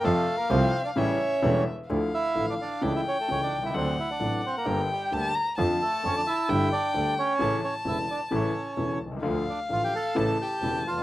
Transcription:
<<
  \new Staff \with { instrumentName = "Violin" } { \time 4/4 \key a \phrygian \tempo 4 = 130 f''2 e''4. r8 | \key d \minor f''2 g''2 | fis''2 g''4 a''8 bes''8 | a''2 g''2 |
a''2.~ a''8 r8 | f''2 a''2 | }
  \new Staff \with { instrumentName = "Bandoneon" } { \time 4/4 \key a \phrygian <a a'>8. <bes bes'>16 <c' c''>8. <d' d''>16 <cis' cis''>4. r8 | \key d \minor r8 <e' e''>8. <d' d''>16 <d' d''>8. <e' e''>16 <cis' cis''>16 <a a'>16 <cis' cis''>16 <d' d''>8 <e' e''>16 | <c' c''>8 <e' e''>16 <d' d''>8. <c' c''>16 <bes bes'>8 r16 <g g'>4 r8 | r8 <a a'>8 <cis' cis''>16 <d' d''>16 <e' e''>4 <d' d''>4 <cis' cis''>8~ |
<cis' cis''>8 <cis' cis''>8 <e' e''>8 <d' d''>8 <cis' cis''>4. r8 | r8 <d' d''>8 <f' f''>16 <g' g''>16 <a' a''>4 <g' g''>4 <f' f''>8 | }
  \new Staff \with { instrumentName = "Grand piano" } { \clef bass \time 4/4 \key a \phrygian <f, c f a f'>8 r8 <c, c f a f'>8 r8 <a,, a, cis g a e'>8 r8 <e,, e, cis g a e'>8 r8 | \key d \minor <d, d f a e'>8 r8 <a,, a, d f a e'>8 r8 <cis, cis e a e'>8 r8 <cis, cis e a e'>8 r32 b,,32 c,32 cis,32 | <d, c d fis a d'>8 r8 <a,, a, c fis a d'>8 r8 <g,, g, d g bes g'>8 r8 <d, d g bes g'>8 r8 | <f, d f a f'>8 r8 <f, d f a f'>8 r8 <g,, g, d g a g'>8 r8 <d, d g a g'>8 r8 |
<a,, a, cis e a e'>8 r8 <e,, e, cis e a e'>8 r8 <a,, a, cis e a e'>8 r8 <e,, e, cis e a e'>8 r32 b,,32 c,32 cis,32 | <d, d f a f'>8 r8 <a,, a, d f a f'>8 r8 <a,, a, cis e a e'>8 r8 <e,, e, cis e a e'>8 r32 e,32 f,32 r32 | }
  \new Staff \with { instrumentName = "Double bass" } { \clef bass \time 4/4 \key a \phrygian f,8 r8 c,8 r8 a,,8 r8 e,,8 r8 | \key d \minor d,8 r8 a,,8 r8 cis,8 r8 cis,8 c,8 | d,8 r8 a,,8 r8 g,,8 r8 d,8 r8 | f,8 r8 f,8 r8 g,,8 r8 d,8 r8 |
a,,8 r8 e,,8 r8 a,,8 r8 e,,8 c,8 | d,8 r8 a,,8 r8 a,,8 r8 e,,8 f,,8 | }
>>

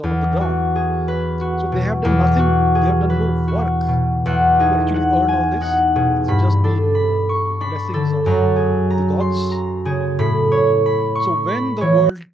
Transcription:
<<
  \new Staff \with { instrumentName = "Harp" } { \time 6/8 \key e \major \tempo 4. = 61 << { r4. b'4.~ | b'2.~ | b'4. gis''4 r8 | r4. cis'''4 r8 |
r4. c'''4 r8 | r4. cis'''4 r8 | } \\ { r2. | r2. | fis''8 gis'8 fis''4 fis''8 gis'8 | b''8 a'8 b''4 b''8 a'8 |
ais''8 gis'8 ais''4 ais''8 gis'8 | b''8 cis''8 b''4 b''8 cis''8 | } >> }
  \new Staff \with { instrumentName = "Harp" } { \clef bass \time 6/8 \key e \major e,8 fis'8 gis'4 fis'8 b,8 | e,8 fis'8 gis'8 b'8 fis'8 b,8 | e,8 dis'4. dis'8 b,8 | g,8 d'4. d'8 d8 |
fis,2~ fis,8 cis8 | a,2~ a,8 e8 | }
>>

